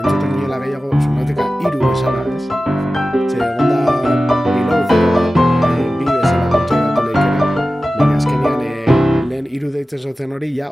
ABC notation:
X:1
M:4/4
L:1/8
Q:"Swing" 1/4=136
K:C
V:1 name="Upright piano"
[dbd']6 [Bb] [dd'] | [cc'] [dd']2 [ec'e']2 [ge'g']2 [ff'] | [ee'] [dd'] [ee'] [dbd']2 [ff'] [Bb] [dd'] | [cc'] [dd']2 [ee'] [ff'] [dd'] [ee'] [dd'] |
[ff'] [dd'] [ff'] [ee'] [dd'] [Bb] [dbd']2 | [C,,G,,E,G,CEc'] z6 z |]
V:2 name="Upright piano" clef=bass
[G,,,G,,]2 [G,B,G]2 [D,,D,]2 [G,B,G]2 | [C,,C,]2 [G,CG]2 [G,,,G,,]2 [G,CG]2 | [D,F]2 [B,,D]2 [G,,B,]2 [F,,A,]2 | [E,,,E,,]2 [E,CG]2 [F,,,F,,]2 [D,A,A]2 |
[G,,,G,,]2 [D,B,A]2 [D,,D,]2 [D,B,A]2 | z8 |]